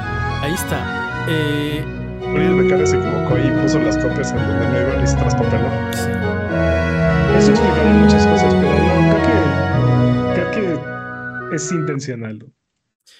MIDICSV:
0, 0, Header, 1, 11, 480
1, 0, Start_track
1, 0, Key_signature, 5, "major"
1, 0, Tempo, 545951
1, 31, Time_signature, 2, 2, 24, 8
1, 2432, Tempo, 534283
1, 7712, Tempo, 548948
1, 10607, End_track
2, 0, Start_track
2, 0, Title_t, "Violin section"
2, 0, Program_c, 0, 48
2, 36, Note_on_c, 0, 80, 72
2, 503, Note_off_c, 0, 80, 0
2, 507, Note_on_c, 0, 78, 63
2, 979, Note_on_c, 0, 75, 53
2, 984, Note_off_c, 0, 78, 0
2, 1694, Note_off_c, 0, 75, 0
2, 1953, Note_on_c, 0, 78, 59
2, 2024, Note_off_c, 0, 78, 0
2, 2204, Note_on_c, 0, 78, 46
2, 2274, Note_off_c, 0, 78, 0
2, 2439, Note_on_c, 0, 78, 54
2, 2511, Note_off_c, 0, 78, 0
2, 2676, Note_on_c, 0, 78, 48
2, 2748, Note_off_c, 0, 78, 0
2, 2913, Note_on_c, 0, 78, 56
2, 2984, Note_off_c, 0, 78, 0
2, 3153, Note_on_c, 0, 78, 47
2, 3225, Note_off_c, 0, 78, 0
2, 3391, Note_on_c, 0, 78, 50
2, 3462, Note_off_c, 0, 78, 0
2, 3626, Note_on_c, 0, 78, 52
2, 3697, Note_off_c, 0, 78, 0
2, 3877, Note_on_c, 0, 78, 65
2, 3949, Note_off_c, 0, 78, 0
2, 4115, Note_on_c, 0, 78, 49
2, 4187, Note_off_c, 0, 78, 0
2, 4349, Note_on_c, 0, 80, 54
2, 4421, Note_off_c, 0, 80, 0
2, 4580, Note_on_c, 0, 80, 57
2, 4652, Note_off_c, 0, 80, 0
2, 4814, Note_on_c, 0, 78, 69
2, 4886, Note_off_c, 0, 78, 0
2, 5052, Note_on_c, 0, 78, 55
2, 5124, Note_off_c, 0, 78, 0
2, 5291, Note_on_c, 0, 78, 63
2, 5363, Note_off_c, 0, 78, 0
2, 5542, Note_on_c, 0, 78, 61
2, 5614, Note_off_c, 0, 78, 0
2, 5782, Note_on_c, 0, 80, 66
2, 6233, Note_off_c, 0, 80, 0
2, 6277, Note_on_c, 0, 78, 72
2, 6741, Note_off_c, 0, 78, 0
2, 6752, Note_on_c, 0, 78, 76
2, 7207, Note_off_c, 0, 78, 0
2, 7218, Note_on_c, 0, 78, 75
2, 7697, Note_off_c, 0, 78, 0
2, 7703, Note_on_c, 0, 80, 83
2, 8151, Note_off_c, 0, 80, 0
2, 8181, Note_on_c, 0, 78, 71
2, 8656, Note_off_c, 0, 78, 0
2, 8666, Note_on_c, 0, 78, 68
2, 9448, Note_off_c, 0, 78, 0
2, 10607, End_track
3, 0, Start_track
3, 0, Title_t, "Flute"
3, 0, Program_c, 1, 73
3, 1957, Note_on_c, 1, 78, 81
3, 2640, Note_off_c, 1, 78, 0
3, 2675, Note_on_c, 1, 76, 65
3, 2728, Note_off_c, 1, 76, 0
3, 2910, Note_on_c, 1, 75, 73
3, 3614, Note_off_c, 1, 75, 0
3, 3625, Note_on_c, 1, 71, 67
3, 3861, Note_off_c, 1, 71, 0
3, 3866, Note_on_c, 1, 73, 80
3, 4580, Note_on_c, 1, 71, 73
3, 4594, Note_off_c, 1, 73, 0
3, 4812, Note_off_c, 1, 71, 0
3, 4818, Note_on_c, 1, 70, 88
3, 5528, Note_off_c, 1, 70, 0
3, 5541, Note_on_c, 1, 68, 74
3, 5597, Note_off_c, 1, 68, 0
3, 5789, Note_on_c, 1, 76, 94
3, 6506, Note_on_c, 1, 80, 92
3, 6519, Note_off_c, 1, 76, 0
3, 6740, Note_off_c, 1, 80, 0
3, 6746, Note_on_c, 1, 82, 82
3, 6800, Note_off_c, 1, 82, 0
3, 6983, Note_on_c, 1, 80, 96
3, 7453, Note_off_c, 1, 80, 0
3, 7458, Note_on_c, 1, 78, 91
3, 7514, Note_off_c, 1, 78, 0
3, 7708, Note_on_c, 1, 80, 100
3, 7946, Note_on_c, 1, 76, 86
3, 7959, Note_off_c, 1, 80, 0
3, 8183, Note_on_c, 1, 75, 77
3, 8196, Note_off_c, 1, 76, 0
3, 8422, Note_off_c, 1, 75, 0
3, 8427, Note_on_c, 1, 73, 83
3, 8660, Note_off_c, 1, 73, 0
3, 8665, Note_on_c, 1, 71, 72
3, 9147, Note_off_c, 1, 71, 0
3, 9642, Note_on_c, 1, 87, 43
3, 9879, Note_on_c, 1, 88, 40
3, 9892, Note_off_c, 1, 87, 0
3, 10120, Note_on_c, 1, 90, 42
3, 10133, Note_off_c, 1, 88, 0
3, 10583, Note_off_c, 1, 90, 0
3, 10607, End_track
4, 0, Start_track
4, 0, Title_t, "Violin section"
4, 0, Program_c, 2, 48
4, 18, Note_on_c, 2, 80, 69
4, 252, Note_on_c, 2, 85, 71
4, 258, Note_off_c, 2, 80, 0
4, 494, Note_off_c, 2, 85, 0
4, 498, Note_on_c, 2, 83, 67
4, 738, Note_off_c, 2, 83, 0
4, 746, Note_on_c, 2, 82, 70
4, 980, Note_off_c, 2, 82, 0
4, 985, Note_on_c, 2, 83, 59
4, 1459, Note_off_c, 2, 83, 0
4, 1950, Note_on_c, 2, 78, 70
4, 2637, Note_off_c, 2, 78, 0
4, 2676, Note_on_c, 2, 76, 66
4, 2913, Note_off_c, 2, 76, 0
4, 2917, Note_on_c, 2, 75, 66
4, 3617, Note_off_c, 2, 75, 0
4, 3627, Note_on_c, 2, 71, 70
4, 3859, Note_on_c, 2, 73, 77
4, 3867, Note_off_c, 2, 71, 0
4, 4565, Note_off_c, 2, 73, 0
4, 4576, Note_on_c, 2, 71, 69
4, 4812, Note_off_c, 2, 71, 0
4, 4815, Note_on_c, 2, 70, 80
4, 5526, Note_off_c, 2, 70, 0
4, 5540, Note_on_c, 2, 68, 72
4, 5611, Note_off_c, 2, 68, 0
4, 5785, Note_on_c, 2, 76, 89
4, 6495, Note_off_c, 2, 76, 0
4, 6511, Note_on_c, 2, 80, 88
4, 6752, Note_off_c, 2, 80, 0
4, 6752, Note_on_c, 2, 82, 86
4, 6992, Note_off_c, 2, 82, 0
4, 6992, Note_on_c, 2, 80, 90
4, 7461, Note_off_c, 2, 80, 0
4, 7463, Note_on_c, 2, 78, 84
4, 7695, Note_on_c, 2, 80, 88
4, 7704, Note_off_c, 2, 78, 0
4, 7935, Note_on_c, 2, 76, 78
4, 7942, Note_off_c, 2, 80, 0
4, 8173, Note_on_c, 2, 75, 80
4, 8182, Note_off_c, 2, 76, 0
4, 8413, Note_on_c, 2, 73, 75
4, 8422, Note_off_c, 2, 75, 0
4, 8658, Note_on_c, 2, 71, 73
4, 8664, Note_off_c, 2, 73, 0
4, 9143, Note_off_c, 2, 71, 0
4, 10607, End_track
5, 0, Start_track
5, 0, Title_t, "Oboe"
5, 0, Program_c, 3, 68
5, 25, Note_on_c, 3, 68, 81
5, 259, Note_on_c, 3, 73, 83
5, 272, Note_off_c, 3, 68, 0
5, 499, Note_on_c, 3, 71, 70
5, 512, Note_off_c, 3, 73, 0
5, 733, Note_off_c, 3, 71, 0
5, 738, Note_on_c, 3, 70, 73
5, 979, Note_on_c, 3, 71, 66
5, 992, Note_off_c, 3, 70, 0
5, 1466, Note_off_c, 3, 71, 0
5, 1953, Note_on_c, 3, 75, 50
5, 2439, Note_on_c, 3, 76, 52
5, 2453, Note_off_c, 3, 75, 0
5, 2914, Note_on_c, 3, 78, 57
5, 2928, Note_off_c, 3, 76, 0
5, 4346, Note_on_c, 3, 77, 60
5, 4359, Note_off_c, 3, 78, 0
5, 4811, Note_off_c, 3, 77, 0
5, 4817, Note_on_c, 3, 78, 66
5, 6715, Note_off_c, 3, 78, 0
5, 6747, Note_on_c, 3, 78, 76
5, 7690, Note_off_c, 3, 78, 0
5, 7707, Note_on_c, 3, 73, 73
5, 8153, Note_off_c, 3, 73, 0
5, 8186, Note_on_c, 3, 73, 66
5, 8667, Note_on_c, 3, 75, 60
5, 8681, Note_off_c, 3, 73, 0
5, 9401, Note_off_c, 3, 75, 0
5, 9643, Note_on_c, 3, 78, 57
5, 10087, Note_off_c, 3, 78, 0
5, 10125, Note_on_c, 3, 75, 55
5, 10231, Note_off_c, 3, 75, 0
5, 10357, Note_on_c, 3, 76, 55
5, 10588, Note_off_c, 3, 76, 0
5, 10607, End_track
6, 0, Start_track
6, 0, Title_t, "Clarinet"
6, 0, Program_c, 4, 71
6, 1958, Note_on_c, 4, 71, 51
6, 2438, Note_on_c, 4, 70, 55
6, 2451, Note_off_c, 4, 71, 0
6, 2907, Note_on_c, 4, 71, 53
6, 2921, Note_off_c, 4, 70, 0
6, 3862, Note_on_c, 4, 70, 57
6, 3876, Note_off_c, 4, 71, 0
6, 4340, Note_on_c, 4, 71, 59
6, 4354, Note_off_c, 4, 70, 0
6, 4808, Note_off_c, 4, 71, 0
6, 4813, Note_on_c, 4, 73, 72
6, 5788, Note_on_c, 4, 70, 72
6, 5802, Note_off_c, 4, 73, 0
6, 6751, Note_on_c, 4, 71, 75
6, 6764, Note_off_c, 4, 70, 0
6, 7700, Note_off_c, 4, 71, 0
6, 7705, Note_on_c, 4, 71, 79
6, 8181, Note_on_c, 4, 70, 71
6, 8194, Note_off_c, 4, 71, 0
6, 8673, Note_on_c, 4, 71, 59
6, 8686, Note_off_c, 4, 70, 0
6, 9026, Note_off_c, 4, 71, 0
6, 9157, Note_on_c, 4, 73, 79
6, 9399, Note_on_c, 4, 71, 63
6, 9413, Note_off_c, 4, 73, 0
6, 9643, Note_off_c, 4, 71, 0
6, 9647, Note_on_c, 4, 59, 45
6, 10089, Note_off_c, 4, 59, 0
6, 10123, Note_on_c, 4, 66, 46
6, 10585, Note_off_c, 4, 66, 0
6, 10607, End_track
7, 0, Start_track
7, 0, Title_t, "Viola section"
7, 0, Program_c, 5, 48
7, 30, Note_on_c, 5, 64, 58
7, 32, Note_on_c, 5, 56, 54
7, 138, Note_off_c, 5, 64, 0
7, 139, Note_off_c, 5, 56, 0
7, 148, Note_on_c, 5, 59, 49
7, 148, Note_on_c, 5, 68, 51
7, 265, Note_off_c, 5, 59, 0
7, 265, Note_off_c, 5, 68, 0
7, 269, Note_on_c, 5, 56, 48
7, 271, Note_on_c, 5, 64, 55
7, 383, Note_on_c, 5, 68, 51
7, 384, Note_off_c, 5, 56, 0
7, 384, Note_on_c, 5, 59, 51
7, 385, Note_off_c, 5, 64, 0
7, 501, Note_off_c, 5, 59, 0
7, 501, Note_off_c, 5, 68, 0
7, 502, Note_on_c, 5, 61, 55
7, 504, Note_on_c, 5, 58, 51
7, 612, Note_off_c, 5, 61, 0
7, 613, Note_off_c, 5, 58, 0
7, 622, Note_on_c, 5, 58, 46
7, 624, Note_on_c, 5, 54, 45
7, 731, Note_off_c, 5, 58, 0
7, 739, Note_on_c, 5, 61, 47
7, 741, Note_off_c, 5, 54, 0
7, 741, Note_on_c, 5, 58, 46
7, 850, Note_off_c, 5, 58, 0
7, 860, Note_off_c, 5, 61, 0
7, 860, Note_on_c, 5, 54, 41
7, 861, Note_on_c, 5, 58, 43
7, 981, Note_off_c, 5, 54, 0
7, 981, Note_off_c, 5, 58, 0
7, 982, Note_on_c, 5, 51, 51
7, 982, Note_on_c, 5, 63, 45
7, 1094, Note_off_c, 5, 51, 0
7, 1094, Note_off_c, 5, 63, 0
7, 1106, Note_on_c, 5, 66, 42
7, 1107, Note_on_c, 5, 54, 45
7, 1226, Note_off_c, 5, 54, 0
7, 1226, Note_off_c, 5, 66, 0
7, 1227, Note_on_c, 5, 51, 44
7, 1229, Note_on_c, 5, 63, 43
7, 1347, Note_off_c, 5, 51, 0
7, 1348, Note_off_c, 5, 63, 0
7, 1349, Note_on_c, 5, 54, 42
7, 1349, Note_on_c, 5, 66, 41
7, 1467, Note_on_c, 5, 63, 45
7, 1468, Note_off_c, 5, 54, 0
7, 1468, Note_off_c, 5, 66, 0
7, 1468, Note_on_c, 5, 51, 39
7, 1579, Note_off_c, 5, 63, 0
7, 1580, Note_off_c, 5, 51, 0
7, 1592, Note_on_c, 5, 54, 37
7, 1594, Note_on_c, 5, 66, 39
7, 1711, Note_off_c, 5, 54, 0
7, 1712, Note_off_c, 5, 66, 0
7, 1715, Note_on_c, 5, 51, 40
7, 1716, Note_on_c, 5, 63, 40
7, 1833, Note_off_c, 5, 51, 0
7, 1833, Note_on_c, 5, 54, 37
7, 1834, Note_off_c, 5, 63, 0
7, 1836, Note_on_c, 5, 66, 35
7, 1952, Note_off_c, 5, 54, 0
7, 1954, Note_off_c, 5, 66, 0
7, 1955, Note_on_c, 5, 75, 53
7, 1956, Note_on_c, 5, 71, 55
7, 2025, Note_off_c, 5, 75, 0
7, 2026, Note_off_c, 5, 71, 0
7, 2196, Note_on_c, 5, 75, 47
7, 2197, Note_on_c, 5, 71, 53
7, 2266, Note_off_c, 5, 75, 0
7, 2267, Note_off_c, 5, 71, 0
7, 2432, Note_on_c, 5, 76, 52
7, 2434, Note_on_c, 5, 70, 50
7, 2504, Note_off_c, 5, 76, 0
7, 2506, Note_off_c, 5, 70, 0
7, 2674, Note_on_c, 5, 70, 53
7, 2677, Note_on_c, 5, 76, 50
7, 2746, Note_off_c, 5, 70, 0
7, 2749, Note_off_c, 5, 76, 0
7, 2906, Note_on_c, 5, 75, 55
7, 2907, Note_on_c, 5, 71, 55
7, 2978, Note_off_c, 5, 75, 0
7, 2979, Note_off_c, 5, 71, 0
7, 3150, Note_on_c, 5, 75, 55
7, 3152, Note_on_c, 5, 71, 53
7, 3222, Note_off_c, 5, 75, 0
7, 3224, Note_off_c, 5, 71, 0
7, 3387, Note_on_c, 5, 71, 55
7, 3388, Note_on_c, 5, 75, 52
7, 3458, Note_off_c, 5, 71, 0
7, 3460, Note_off_c, 5, 75, 0
7, 3628, Note_on_c, 5, 71, 53
7, 3629, Note_on_c, 5, 75, 49
7, 3700, Note_off_c, 5, 71, 0
7, 3701, Note_off_c, 5, 75, 0
7, 3864, Note_on_c, 5, 70, 60
7, 3868, Note_on_c, 5, 78, 60
7, 3936, Note_off_c, 5, 70, 0
7, 3940, Note_off_c, 5, 78, 0
7, 4105, Note_on_c, 5, 78, 57
7, 4106, Note_on_c, 5, 70, 56
7, 4176, Note_off_c, 5, 78, 0
7, 4178, Note_off_c, 5, 70, 0
7, 4347, Note_on_c, 5, 77, 59
7, 4348, Note_on_c, 5, 71, 57
7, 4419, Note_off_c, 5, 77, 0
7, 4420, Note_off_c, 5, 71, 0
7, 4581, Note_on_c, 5, 77, 59
7, 4584, Note_on_c, 5, 71, 55
7, 4653, Note_off_c, 5, 77, 0
7, 4656, Note_off_c, 5, 71, 0
7, 4820, Note_on_c, 5, 70, 62
7, 4823, Note_on_c, 5, 73, 70
7, 4892, Note_off_c, 5, 70, 0
7, 4894, Note_off_c, 5, 73, 0
7, 5057, Note_on_c, 5, 70, 64
7, 5061, Note_on_c, 5, 73, 59
7, 5129, Note_off_c, 5, 70, 0
7, 5133, Note_off_c, 5, 73, 0
7, 5298, Note_on_c, 5, 73, 62
7, 5300, Note_on_c, 5, 70, 64
7, 5370, Note_off_c, 5, 73, 0
7, 5372, Note_off_c, 5, 70, 0
7, 5546, Note_on_c, 5, 73, 66
7, 5548, Note_on_c, 5, 70, 59
7, 5618, Note_off_c, 5, 73, 0
7, 5619, Note_off_c, 5, 70, 0
7, 5794, Note_on_c, 5, 73, 65
7, 6023, Note_off_c, 5, 73, 0
7, 6033, Note_on_c, 5, 73, 71
7, 6272, Note_on_c, 5, 76, 75
7, 6739, Note_off_c, 5, 73, 0
7, 6743, Note_off_c, 5, 76, 0
7, 6752, Note_on_c, 5, 71, 75
7, 6752, Note_on_c, 5, 75, 71
7, 7221, Note_off_c, 5, 75, 0
7, 7222, Note_off_c, 5, 71, 0
7, 7231, Note_on_c, 5, 75, 73
7, 7233, Note_on_c, 5, 71, 80
7, 7701, Note_off_c, 5, 71, 0
7, 7703, Note_off_c, 5, 75, 0
7, 7711, Note_on_c, 5, 73, 73
7, 7712, Note_on_c, 5, 71, 70
7, 8155, Note_off_c, 5, 71, 0
7, 8155, Note_off_c, 5, 73, 0
7, 8182, Note_on_c, 5, 70, 70
7, 8182, Note_on_c, 5, 73, 75
7, 8660, Note_off_c, 5, 73, 0
7, 8664, Note_on_c, 5, 71, 61
7, 8665, Note_on_c, 5, 75, 62
7, 8669, Note_off_c, 5, 70, 0
7, 9447, Note_off_c, 5, 75, 0
7, 9463, Note_off_c, 5, 71, 0
7, 10607, End_track
8, 0, Start_track
8, 0, Title_t, "French horn section"
8, 0, Program_c, 6, 60
8, 1945, Note_on_c, 6, 66, 87
8, 2635, Note_off_c, 6, 66, 0
8, 2668, Note_on_c, 6, 64, 76
8, 2909, Note_off_c, 6, 64, 0
8, 2915, Note_on_c, 6, 63, 85
8, 3616, Note_off_c, 6, 63, 0
8, 3632, Note_on_c, 6, 59, 76
8, 3869, Note_off_c, 6, 59, 0
8, 3877, Note_on_c, 6, 61, 89
8, 4580, Note_on_c, 6, 59, 83
8, 4589, Note_off_c, 6, 61, 0
8, 4815, Note_on_c, 6, 58, 86
8, 4818, Note_off_c, 6, 59, 0
8, 5534, Note_on_c, 6, 56, 89
8, 5541, Note_off_c, 6, 58, 0
8, 5781, Note_on_c, 6, 64, 104
8, 5786, Note_off_c, 6, 56, 0
8, 6493, Note_off_c, 6, 64, 0
8, 6494, Note_on_c, 6, 68, 112
8, 6734, Note_on_c, 6, 70, 100
8, 6739, Note_off_c, 6, 68, 0
8, 6983, Note_off_c, 6, 70, 0
8, 6985, Note_on_c, 6, 68, 109
8, 7465, Note_on_c, 6, 66, 100
8, 7467, Note_off_c, 6, 68, 0
8, 7707, Note_on_c, 6, 68, 97
8, 7710, Note_off_c, 6, 66, 0
8, 7815, Note_off_c, 6, 68, 0
8, 7933, Note_on_c, 6, 64, 98
8, 8168, Note_on_c, 6, 63, 100
8, 8176, Note_off_c, 6, 64, 0
8, 8420, Note_off_c, 6, 63, 0
8, 8427, Note_on_c, 6, 61, 82
8, 8537, Note_off_c, 6, 61, 0
8, 8677, Note_on_c, 6, 59, 71
8, 9153, Note_off_c, 6, 59, 0
8, 10607, End_track
9, 0, Start_track
9, 0, Title_t, "Cello section"
9, 0, Program_c, 7, 48
9, 31, Note_on_c, 7, 40, 69
9, 445, Note_off_c, 7, 40, 0
9, 504, Note_on_c, 7, 42, 56
9, 925, Note_off_c, 7, 42, 0
9, 980, Note_on_c, 7, 47, 57
9, 1409, Note_off_c, 7, 47, 0
9, 1471, Note_on_c, 7, 49, 51
9, 1541, Note_off_c, 7, 49, 0
9, 1714, Note_on_c, 7, 47, 43
9, 1784, Note_off_c, 7, 47, 0
9, 1953, Note_on_c, 7, 54, 75
9, 2639, Note_off_c, 7, 54, 0
9, 2671, Note_on_c, 7, 52, 66
9, 2910, Note_off_c, 7, 52, 0
9, 2911, Note_on_c, 7, 51, 76
9, 3614, Note_off_c, 7, 51, 0
9, 3626, Note_on_c, 7, 47, 72
9, 3865, Note_on_c, 7, 49, 81
9, 3866, Note_off_c, 7, 47, 0
9, 4581, Note_on_c, 7, 47, 79
9, 4583, Note_off_c, 7, 49, 0
9, 4814, Note_off_c, 7, 47, 0
9, 4817, Note_on_c, 7, 46, 76
9, 5528, Note_off_c, 7, 46, 0
9, 5541, Note_on_c, 7, 44, 75
9, 5613, Note_off_c, 7, 44, 0
9, 5786, Note_on_c, 7, 52, 90
9, 6496, Note_off_c, 7, 52, 0
9, 6507, Note_on_c, 7, 56, 99
9, 6746, Note_off_c, 7, 56, 0
9, 6750, Note_on_c, 7, 58, 88
9, 6989, Note_on_c, 7, 56, 93
9, 6991, Note_off_c, 7, 58, 0
9, 7463, Note_on_c, 7, 54, 95
9, 7469, Note_off_c, 7, 56, 0
9, 7705, Note_on_c, 7, 56, 99
9, 7709, Note_off_c, 7, 54, 0
9, 7946, Note_off_c, 7, 56, 0
9, 7948, Note_on_c, 7, 52, 81
9, 8183, Note_off_c, 7, 52, 0
9, 8185, Note_on_c, 7, 51, 77
9, 8420, Note_on_c, 7, 49, 74
9, 8423, Note_off_c, 7, 51, 0
9, 8490, Note_off_c, 7, 49, 0
9, 8665, Note_on_c, 7, 47, 69
9, 9147, Note_off_c, 7, 47, 0
9, 10607, End_track
10, 0, Start_track
10, 0, Title_t, "Timpani"
10, 0, Program_c, 8, 47
10, 2912, Note_on_c, 8, 47, 82
10, 3593, Note_off_c, 8, 47, 0
10, 3865, Note_on_c, 8, 42, 81
10, 4311, Note_off_c, 8, 42, 0
10, 8668, Note_on_c, 8, 47, 83
10, 9367, Note_off_c, 8, 47, 0
10, 10607, End_track
11, 0, Start_track
11, 0, Title_t, "Double bass section"
11, 0, Program_c, 10, 48
11, 36, Note_on_c, 10, 28, 61
11, 447, Note_off_c, 10, 28, 0
11, 505, Note_on_c, 10, 30, 65
11, 926, Note_off_c, 10, 30, 0
11, 983, Note_on_c, 10, 35, 52
11, 1411, Note_off_c, 10, 35, 0
11, 1464, Note_on_c, 10, 35, 50
11, 1893, Note_off_c, 10, 35, 0
11, 1949, Note_on_c, 10, 35, 59
11, 2375, Note_off_c, 10, 35, 0
11, 2432, Note_on_c, 10, 30, 62
11, 2855, Note_off_c, 10, 30, 0
11, 2912, Note_on_c, 10, 35, 61
11, 3334, Note_off_c, 10, 35, 0
11, 3389, Note_on_c, 10, 35, 64
11, 3811, Note_off_c, 10, 35, 0
11, 3864, Note_on_c, 10, 42, 60
11, 4287, Note_off_c, 10, 42, 0
11, 4341, Note_on_c, 10, 37, 70
11, 4763, Note_off_c, 10, 37, 0
11, 4815, Note_on_c, 10, 42, 70
11, 5238, Note_off_c, 10, 42, 0
11, 5293, Note_on_c, 10, 42, 75
11, 5731, Note_off_c, 10, 42, 0
11, 5790, Note_on_c, 10, 40, 74
11, 6237, Note_off_c, 10, 40, 0
11, 6269, Note_on_c, 10, 37, 79
11, 6742, Note_off_c, 10, 37, 0
11, 6749, Note_on_c, 10, 39, 82
11, 7219, Note_off_c, 10, 39, 0
11, 7230, Note_on_c, 10, 42, 78
11, 7711, Note_on_c, 10, 40, 76
11, 7712, Note_off_c, 10, 42, 0
11, 8155, Note_off_c, 10, 40, 0
11, 8190, Note_on_c, 10, 42, 70
11, 8664, Note_off_c, 10, 42, 0
11, 8674, Note_on_c, 10, 35, 62
11, 9468, Note_off_c, 10, 35, 0
11, 10607, End_track
0, 0, End_of_file